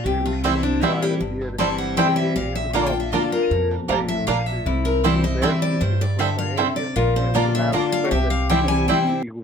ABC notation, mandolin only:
X:1
M:3/4
L:1/16
Q:1/4=156
K:Cmix
V:1 name="Mandolin"
z4 [CEcg] z3 [CEcg] z3 | z4 [CEcg] z3 [CEcg] z3 | z4 [B,Fdb] z3 [B,Fdb] z3 | z4 [B,Fdb] z3 [B,Fdb] z3 |
z4 [CEcg] z3 [CEcg] z3 | z4 [CEcg] z3 [CEcg] z3 | z4 [B,Fdb] z3 [B,Fdb] z3 | z4 [CEcg] z3 [CEcg] z3 |]